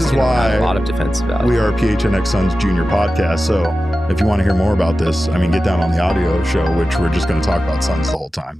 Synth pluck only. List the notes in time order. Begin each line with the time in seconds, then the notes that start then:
3.08 F#5
3.65 F#5
3.93 F5
4.21 F5
4.50 F5
5.07 C#5
5.53 F#5
5.82 F#5
6.10 G5
6.66 G5
6.95 F5
7.23 F5
7.52 F5
8.08 D#5